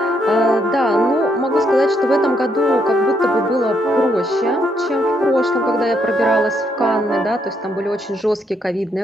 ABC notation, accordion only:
X:1
M:4/4
L:1/8
Q:1/4=204
K:Dm
V:1 name="Accordion"
z2 [DFA] z3 [DFA] z | z2 [^CEA] z3 [CEA] z | z2 [DFA] z3 [DFA] z | z2 [^CEA] z3 [CEA] z |
z2 [DFA] z3 [DFA] z | z2 [^CEA] z3 [CEG] z | [DFA] z6 z |]